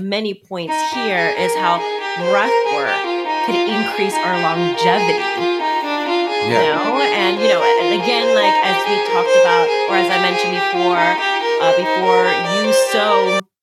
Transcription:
0.68 D#4
0.94 G4
1.17 G#4
1.37 A#4
1.57 D#4
1.79 G#4
2.01 G4
2.22 C5
2.44 A#4
2.66 G#4
2.86 G4
3.06 F4
3.27 D#4
3.50 F4
3.71 G4
3.93 G#4
4.13 D#4
4.35 G4
4.56 F4
4.76 A#4
4.97 G#4
5.20 G4
5.40 F4
5.62 D#4
5.84 D4
6.08 F4
6.29 G#4
6.53 A#4
6.73 D4
6.95 G#4
7.18 F4
7.39 C5
7.61 A#4
7.81 F4
8.02 G#4
8.22 C5
8.43 D#4
8.64 G4
8.86 G#4
9.08 A#4
9.27 C5
9.48 A#4
9.69 G#4
9.91 F4
10.10 G4
10.33 G#4
10.55 G4
10.77 F4
10.97 D#4
11.20 G4
11.43 A#4
11.62 C5
11.83 D#4
12.04 A#4
12.25 G4
12.46 D5
12.66 C5
12.89 G4
13.08 A#4
13.28 D5

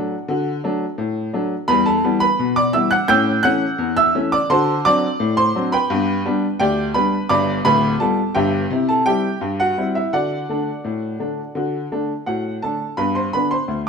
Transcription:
Already playing: F#3 A3 D4 F#4 D5 F#5
0.28 D3 F#4
0.64 F#3 A3 D4
0.98 A2
1.33 F#3 A3 D4
1.68 E2 G3 B4 B5
1.86 A4 A5
2.04 E3 G3 B3
2.20 B4 B5
2.39 B2
2.56 D5 D6
2.73 E3 G3 B3 E5 E6
2.91 F#5 F#6
3.08 A2 C#4 G5 E6 G6
3.43 E3 A3 C#4 F#5 F#6
3.78 E2
3.97 E5 E6
4.15 E3 A3 C#4
4.32 D5 D6
4.50 D3 F#4 C5 A5 C6
4.85 F#3 C4 D4 D5 D6
5.20 A2
5.37 C5 C6
5.55 F#3 C4 D4
5.72 B4 G5 B5
5.90 G2 B3
6.25 G3 B3 D4
6.60 D2 G4 D5 G5
6.94 G3 B3 D4 B4 B5
7.29 G1 G2 D5 B5 D6
7.65 D1 D2 B4 B5
8.00 G3 B3 F4 A4 A5
8.35 G1 G2 G4 E5 G5
8.70 C3 E4
8.89 A4 A5
9.06 G3 C4 E4 G4 G5
9.41 G2
9.60 F#4 F#5
9.78 G3 C4 E4
9.95 E4 E5
10.13 D3 F#4 D5 F#5
10.49 D3 A3 D4
10.85 A2
11.19 D3 A3 D4
11.55 D3 F#4
11.92 D3 A3 D4
12.26 A2 F#4 F#5
12.62 D3 A3 D4 A4 A5
12.97 G2 B3 B4 B5
13.15 C5 C6
13.33 D3 B3 D4 B4 B5
13.51 C5 C6
13.68 D2

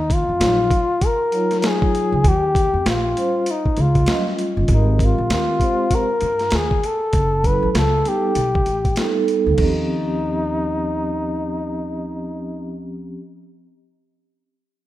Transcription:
Already playing: D#2 D#4
0.10 F4, kick, closed hi-hat
0.29 F2
0.39 A#1 F#3 D#4 F4 C#5, snare, closed hi-hat
0.71 kick, closed hi-hat
1.01 kick, closed hi-hat
1.06 A#4
1.31 F#3 D#4 F4 C#5, closed hi-hat
1.51 snare, closed hi-hat
1.59 A#4, closed hi-hat
1.64 G#4, snare
1.82 kick
1.95 closed hi-hat
2.12 C#2
2.24 D#2 G4, kick, closed hi-hat
2.55 kick, closed hi-hat
2.74 F2
2.86 A#1, snare, closed hi-hat
2.90 F4
3.15 G3 C#4 F4 C5, closed hi-hat
3.46 closed hi-hat
3.51 D#4
3.66 kick
3.77 C#2, closed hi-hat
3.81 F4
3.95 kick, closed hi-hat
4.06 F#3 C#4 F4 D#5, snare, closed hi-hat
4.13 G3
4.27 snare
4.39 closed hi-hat
4.57 G1
4.68 G#1 G#3 C4 G4 A#4, kick, closed hi-hat
4.74 D#4
4.99 kick, closed hi-hat
5.04 F4
5.18 A#1
5.30 D#2, snare, closed hi-hat
5.59 G#3 C4 G4 C5, kick, closed hi-hat
5.91 kick, closed hi-hat
5.95 A#4
6.21 G2, closed hi-hat
6.39 snare, closed hi-hat
6.51 D#2, snare, closed hi-hat
6.56 G#4
6.71 kick
6.84 A4, closed hi-hat
7.13 F#1, kick, closed hi-hat
7.43 F#3 C#4 E4 A4 B4, kick, closed hi-hat
7.63 A1
7.71 C#2 B4, snare, closed hi-hat
7.77 A4
8.04 G3 B3 D#4 A4, closed hi-hat
8.08 G4
8.35 B1, closed hi-hat
8.55 kick
8.66 A1, closed hi-hat
8.85 kick, closed hi-hat
8.96 G3 B3 D#4 A4, snare, closed hi-hat
9.28 closed hi-hat
9.46 D2
9.54 F3 C4
9.58 D#2 C#4 D#4, kick, crash
9.64 G4

